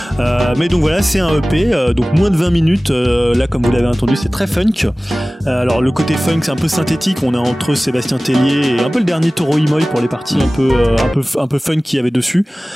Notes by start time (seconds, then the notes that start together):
Already playing: D3 F#3 A3 D4 F#4 A4
0.11 F#1, snare
0.25 snare
0.40 F#3 A3 D4 F#4, snare, clap
0.55 snare
0.70 F#1, snare
0.84 snare
0.99 G3 A#3 D4 F4, kick, snare
1.14 G1
1.28 G1 G3 A#3 D4 G4
1.43 G3 A#3 D4 F4
1.58 snare
1.87 G2, kick
2.02 G3 A#3 D4 F4
2.16 G3 A#3 D4 G4, kick, snare
2.46 G1, kick
2.61 G1
2.75 snare
3.05 G1, kick
3.34 kick, snare, closed hi-hat
3.49 G1
3.64 G1 G3 A#3 D4 F4, closed hi-hat
3.79 closed hi-hat
3.93 snare, closed hi-hat
4.08 G3 A#3 D4 G4
4.23 G2, kick, closed hi-hat
4.52 kick, snare, closed hi-hat
4.81 G1, kick, closed hi-hat
4.96 G1
5.10 G3 A#3 D4 F4, snare, closed hi-hat
5.40 G1, open hi-hat
5.69 D3 F#3 A3 D4 F#4, kick, snare, closed hi-hat
5.84 F#1
5.99 F#1 F#3 A3 D4 F#4, snare, closed hi-hat
6.14 F#3 A3 D4 F#4, closed hi-hat
6.28 snare, clap, closed hi-hat
6.58 F#2, kick, snare, closed hi-hat
6.72 F#3 A3 D4 F#4
6.87 F#3 A3 D4 F#4, kick, snare, closed hi-hat
7.16 F#1, kick, snare, closed hi-hat
7.31 F#1
7.46 snare, clap, closed hi-hat
7.75 F#1, kick, snare, open hi-hat
8.05 kick, snare, closed hi-hat
8.19 F#1, snare
8.34 F#1 F#3 A3 D4 F#4, snare, closed hi-hat
8.49 snare, closed hi-hat
8.63 snare, clap, closed hi-hat
8.78 F#3 A3 D4 F#4, snare
8.93 F#2, kick, snare, closed hi-hat
9.08 snare
9.22 kick, snare, closed hi-hat
9.37 snare
9.52 F#1, snare, closed hi-hat
9.67 F#1, snare
9.81 F#3 A3 D4 F#4, snare, clap, closed hi-hat
9.96 snare
10.11 F#1, closed hi-hat
10.25 closed hi-hat
10.40 F3 G3 A#3 D4 F4 G4, kick, closed hi-hat, crash
10.69 G1 A#4, closed hi-hat
10.84 closed hi-hat
10.98 G3 A#3 D4 F4 A4 C5, snare, clap, closed hi-hat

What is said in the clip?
Euh, mais donc voilà, c'est un EP, euh, donc moins de 20 minutes. euh, là, comme vous l'avez entendu, c'est très funk. Euh, alors le côté funk, c'est un peu synthétique. On est entre Sébastien Tellier et un peu le dernier Toro Imoy pour les parties Mhm. un peu, euh, un peu, un peu fun qu'il y avait dessus.